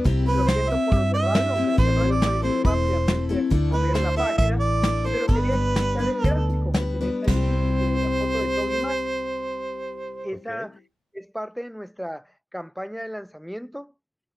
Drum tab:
CC |--------|--------|--------|--------|
HH |xxxxxxxx|xxxxxxxx|xxxxxxxx|xxxxxxxx|
SD |--o---o-|--o---o-|--o---o-|--o---o-|
BD |o---o---|o---o---|o---o---|o---o---|

CC |x-------|--------|
HH |--------|--------|
SD |o-------|--------|
BD |o-------|--------|